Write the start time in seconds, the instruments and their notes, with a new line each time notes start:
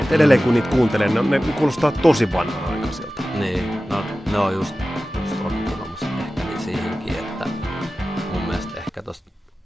0.00 overdriven electric guitar G2 D3, lead electric guitar C5 A5, kick, snare, ride
0.04 overdriven electric guitar G3
0.18 lead electric guitar C5 A5, ride
0.36 overdriven electric guitar F2 C3 F3, lead electric guitar F5, snare, ride
0.55 ride
0.71 overdriven electric guitar D2 A2 D3, kick, snare, ride
0.90 ride
1.08 overdriven electric guitar G2 D3 G3, snare, ride
1.24 ride
1.42 overdriven electric guitar D2 A2 D3, lead electric guitar G4, kick, snare, crash
1.60 overdriven electric guitar D2 A2, lead electric guitar C5, ride
1.77 overdriven electric guitar A2, snare, ride
1.82 overdriven electric guitar D2, lead electric guitar D5
1.95 overdriven electric guitar F2 C3 F3, kick, ride
1.99 lead electric guitar C5
2.13 lead electric guitar D5, muted overdriven electric guitar stroke, snare, ride
2.31 overdriven electric guitar G2 D3 G3, lead electric guitar D5, kick, ride
2.48 snare, ride
2.66 overdriven electric guitar A2 E3 A3, kick, ride
2.83 overdriven electric guitar D2, kick, snare, ride
2.88 overdriven electric guitar A2
3.02 ride
3.19 snare, ride
3.23 overdriven electric guitar C3 G3 C4
3.36 ride
3.41 overdriven electric guitar D2 A2
3.55 overdriven electric guitar A2, kick, snare, ride
3.59 overdriven electric guitar E3 A3
3.72 overdriven electric guitar D2 A2, ride
3.90 overdriven electric guitar D2 A2 D3, snare, ride
4.08 overdriven electric guitar D2 A2, ride
4.26 overdriven electric guitar D2 A2 D3, lead electric guitar G4, kick, snare, crash
4.44 overdriven electric guitar D2 A2, lead electric guitar C5, ride
4.61 overdriven electric guitar D2 A2, lead electric guitar D5, snare, ride
4.79 overdriven electric guitar F2 C3 F3, kick, ride
4.85 lead electric guitar C5
4.96 muted overdriven electric guitar stroke, snare, ride
5.02 lead electric guitar D5
5.14 overdriven electric guitar G2 D3 G3, lead electric guitar D5, kick, ride
5.31 snare, ride
5.50 overdriven electric guitar A2 E3 A3, kick, ride
5.67 overdriven electric guitar D2 A2, kick, snare, ride
5.85 ride
6.01 overdriven electric guitar C3 G3 C4, snare, ride
6.20 overdriven electric guitar D2 A2, ride
6.37 overdriven electric guitar A2 E3 A3, kick, snare, ride
6.56 overdriven electric guitar D2 A2, ride
6.74 overdriven electric guitar D2 A2 D3, snare, ride
6.91 overdriven electric guitar D2 A2, ride
7.09 overdriven electric guitar D2 A2 D3, lead electric guitar G4, kick, snare, crash
7.27 overdriven electric guitar D2 A2, lead electric guitar C5, ride
7.44 overdriven electric guitar D2 A2, lead electric guitar D5, snare, ride
7.62 overdriven electric guitar F2 C3 F3, lead electric guitar C5, kick, ride
7.81 lead electric guitar D5, muted overdriven electric guitar stroke, snare, ride
7.99 overdriven electric guitar G2 D3 G3, lead electric guitar D5, kick, ride
8.17 snare, ride
8.34 overdriven electric guitar A2 E3 A3, kick, ride
8.52 overdriven electric guitar D2 A2, kick, snare, ride
8.69 ride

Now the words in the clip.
Et edelleen mm. kun niitä kuuntelee, ne, ne kuulostaa tosi vanhanaikaisilta. Niin, no ne on just, just olin tulemassa ehkä niin siihenkin, että mun mielestä ehkä tuosta